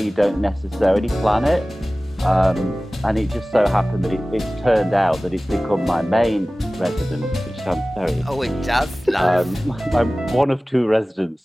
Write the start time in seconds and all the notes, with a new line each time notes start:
Already playing: F#2
0.21 E3 A#3 C#4 D4, muted upright bass stroke, snare
0.34 C#2, brush sweep
0.71 E3 A#3 C#4 D4, hi-hat pedal, high tom
0.84 high tom
0.96 high tom
1.08 B1 E3 A3 D4 F#4, brush sweep, kick, snare, crash
1.12 C#5
1.32 D5, kick
1.44 D2, snare, hi-hat pedal
1.49 C#5
1.69 snare
1.81 C#2, brush sweep, snare
2.18 B1 C#5, snare, hi-hat pedal
2.42 D5, kick, snare
2.55 A1 E3 A3 D4 G4 C5, brush sweep, snare
2.92 C2, snare, hi-hat pedal
3.16 snare
3.29 D2 D5, brush sweep, snare
3.53 E3 A3 D4 F#4 E5
3.65 B1 D5, snare, hi-hat pedal
4.01 G1 E3 A3 D4 F#4, brush sweep, snare
4.39 A1 E5, snare, hi-hat pedal
4.64 F#5
4.75 B1 E5, brush sweep, snare
5.12 C#2, snare, hi-hat pedal
5.37 snare
5.49 D2 D3 C4 E4 G4 F5, brush sweep, snare
5.77 E5
5.86 F#2, snare, hi-hat pedal
5.90 D5
6.12 C5
6.23 G2 B4, brush sweep, snare
6.48 D4
6.59 A2 F4, snare, hi-hat pedal
6.73 snare
6.85 A4, snare
6.97 C3 B4, brush sweep, kick, snare, crash
7.22 C5
7.32 G2 D5, snare, hi-hat pedal
7.57 E5, snare
7.70 C2 F#5, brush sweep, snare
7.93 muted upright bass stroke
8.06 B1, snare, hi-hat pedal
8.19 G1
8.30 E1, snare
8.42 F#1 C#3 F#3 B3 E4, brush sweep, snare
8.80 C#2, snare, hi-hat pedal
9.04 muted upright bass stroke
9.17 B1 F#3 A3 C4 F#4, brush sweep, snare
9.54 A1, snare, hi-hat pedal
9.78 E5, snare
9.91 E2 C#3 F#3 B3 D#4 D#5, brush sweep, snare
10.18 E5
10.27 B1 F#5, snare, hi-hat pedal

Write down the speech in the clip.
you don't necessarily plan it. Um, and it just so happened that it, it's turned out that it's become my main residence, which sounds very Oh, it does, love. um, I'm one of two residents.